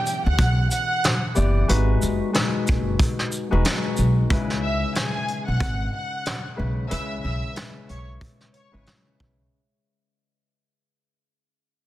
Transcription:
Already playing: E3 B3 G4 D5 G5
0.06 closed hi-hat, shaker
0.26 D2 F#5 F#6
0.38 B1, kick, closed hi-hat
0.71 F#5 F#6, closed hi-hat, shaker
1.04 snare, closed hi-hat
1.35 F#1 E3 B3 G4 D5, shaker
1.68 G#1 G#3 D#4 F#4 B4, closed hi-hat
2.02 F#1, shaker
2.33 G#3 D#4 F#4 B4, snare, closed hi-hat
2.67 F#1, kick, closed hi-hat, shaker
2.99 kick, closed hi-hat
3.19 snare
3.32 shaker
3.51 E1 G#3 D#4 F#4 B4
3.65 snare, closed hi-hat
3.97 B1, shaker
4.30 C#2 C#3 G#3 E4 B4, kick, closed hi-hat
4.50 snare
4.62 E5 E6
4.95 G#4 G#5, snare, closed hi-hat
5.28 closed hi-hat
5.46 B1 F#5 F#6
5.60 G#1, kick, closed hi-hat
5.94 F#5 F#6
6.26 snare, closed hi-hat
6.56 B1 C#3 G#3 E4 B4
6.89 C#2 C#3 G#3 E4 B4 E5 E6, closed hi-hat
7.24 B1 E5 E6
7.55 C#3 G#3 E4 B4, snare, closed hi-hat
7.89 B1 C#5 C#6, closed hi-hat
8.21 kick, closed hi-hat
8.41 snare
8.54 C#5 C#6, closed hi-hat
8.72 G#1 C#3 G#3 E4 B4
8.86 snare, closed hi-hat
9.20 B1, kick

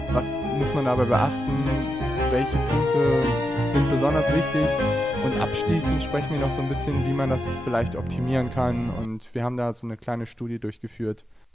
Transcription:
Already playing: C#3 G#3 E4 G#4 E5 G#5
0.00 E5
0.08 C#2 C#4 E4 E5 G#5
0.17 G#4
0.26 E4
0.35 G#3
0.42 C#2 G#3 C#4 G4 G5
0.52 G#3
0.59 G#1 G#2 C4 G#4 D#5 G#5
0.70 C4
0.79 D#4
0.88 G#4
0.95 G#1 G#2 G#3 C5
1.05 D#5
1.12 G#1 G#2 C4 C5 G#5
1.23 C5
1.31 G#4
1.40 D#4
1.48 G#1 G#2 G#3 C4
1.56 D#3
1.63 C2 C3 C4 D#4 D#5 G5
1.74 C4
1.84 D#4
1.92 G4
1.99 C2 C3 G3 F4 C5 F5
2.08 D#5
2.16 C2 C3 C4 G4 G5
2.25 C5
2.34 G4
2.43 D#4
2.51 C2 C3 G3 C4 G#4 G#5
2.60 G3
2.68 A#1 A#2 D4 A#4 F5 A#5
2.77 D4
2.85 F4
2.95 A#4
3.04 A#1 A#2 A#3 D5
3.13 F5
3.21 A#1 A#2 D4 D5 A#5
3.30 D5
3.39 A#4
3.47 F4
3.56 A#1 A#2 A#3 D4
3.65 F3
3.73 C#2 C#3 C#4 E4 E5 G#5
3.83 C#4
3.92 E4
4.01 G#4
4.08 C#2 C#3 G#3 C#5 C#6
4.18 E5
4.27 C#2 C#3 C#4 G#5
4.35 C#5
4.44 G#4
4.53 E4
4.61 C#2 C#3 G#3 C#4
4.70 G#3
4.78 G#1 G#2 C4 C5 D#5 C6
4.86 C4
4.96 D#4
5.05 G#4
5.13 G#1 G#2 G#3 A#4 C5 A#5
5.22 D#5
5.30 G#1 G#2 C4 G#4 G#5
5.40 C5
5.48 G#4
5.57 D#4
5.66 G#1 G#2 G#3 C4
5.75 D#3
5.82 C2 C3 C4 C5 G5
5.94 C4
6.02 D#4
6.10 G4
6.19 C2 C3 G3 D#4 C5 D#5
6.29 D#5
6.36 C2 C3 C4 F4 F5 G5
6.46 C5
6.55 G4
6.64 D#4
6.71 C2 C3 G3 C4 G4 G5
6.82 G3
6.89 F1 F2 F3 C4 F4 F5 G#5
7.01 F4
7.11 G#4
7.20 C5
7.27 F1 F2 G#3 F5
7.38 G#5
7.45 F1 F2 C4 C6
7.55 F5
7.64 C5
7.73 G#4
7.81 F1 F2 F3 G#3 F4
7.86 C4
7.90 C4 F4
7.94 G#4
7.98 F1 F2
8.16 C4 G#4 F5
8.51 F1 F2
8.68 C4 G#4 F5
8.85 C#3
8.89 C#4
8.94 E4
8.99 G#4 E5

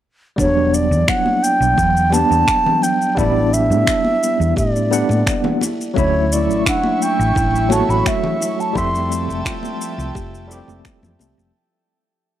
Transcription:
0.36 E1 G3 B3 D4 C#5, kick, shaker
0.41 F#3
0.74 D5, shaker
0.91 E2, shaker
1.08 E4 F#5, finger snap, kick, shaker
1.26 high conga
1.43 G5, shaker
1.61 B1, shaker
1.77 E2 F#3, kick, shaker
1.97 shaker
2.10 G3 B3 D4 G4 A5, high conga, shaker
2.31 E2, shaker
2.47 finger snap, kick, shaker
2.66 low conga
2.82 F#3 G5, shaker
3.02 shaker
3.15 A1 G3 B3 D4 D5, kick, shaker
3.20 E4
3.53 E5, shaker
3.70 A2, shaker
3.86 E4, finger snap, kick, shaker
4.04 high conga
4.23 shaker
4.40 E2, shaker
4.56 A2 G4 D5, kick, shaker
4.76 shaker
4.91 G3 B3 D4 A4 F#5, shaker
5.09 A2, high conga, shaker
5.27 finger snap, kick, shaker
5.44 high conga, low conga
5.61 E4, high conga, shaker
5.81 shaker
5.94 D2 F#3 A3 C#4 E4 E5 C#6, kick, shaker
5.98 E4 C#5
6.32 D5, shaker
6.49 A1, shaker
6.66 D4 F#5, finger snap, kick, shaker
6.83 high conga
7.02 G5, shaker
7.19 A1, shaker
7.35 A1 E4, kick, shaker
7.55 shaker
7.69 F#3 A3 F#4 C#5 A5, high conga, shaker
7.74 F#4
7.89 A1 B5, shaker
8.06 E5, finger snap, kick, shaker
8.24 low conga
8.41 E4, shaker
8.60 A5, shaker
8.73 F2 F3 G3 A3 C4 E4 E5 G5 A5 C6, kick, shaker
8.78 E5
8.95 shaker
9.12 shaker
9.29 F1, shaker
9.45 F4, finger snap, kick, shaker
9.63 high conga, shaker
9.81 shaker
9.98 C2, shaker
10.15 F1 G4, kick, shaker
10.35 shaker
10.47 G3 A3 C4 E4, shaker
10.53 G4
10.68 F1, high conga, shaker
10.85 finger snap, kick, shaker
11.03 F2, high conga, low conga, shaker
11.19 C2 A4, high conga, shaker
11.38 F1, shaker

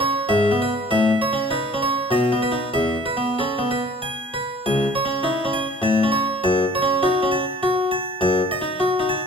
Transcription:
Already playing: C#4
0.00 C#5
0.29 G#2 E5
0.51 B3
0.62 B4
0.91 A2 E5
1.22 C#5
1.33 C#4
1.51 D#4 B4
1.74 C#4
1.82 C#5
2.11 B2 D#5
2.32 B3
2.42 B4
2.52 D#4
2.74 E2 E5
3.06 B4
3.17 B3
3.39 C#4 A4
3.58 B3
3.71 B4
4.02 G#5
4.34 B4
4.66 C#2 G#5
4.95 C#5
5.05 C#4
5.23 D#4 E4
5.45 C#4
5.53 G#5
5.82 A2 A5
6.03 C#4
6.12 C#5
6.44 F#2 A5
6.75 C#5
6.82 C#4
7.03 D#4 F#4
7.23 C#4
7.32 A5
7.63 F#4
7.91 A5
8.21 F#2 A5
8.51 D#5
8.62 D#4
8.80 F#4
9.00 D#4
9.09 A5

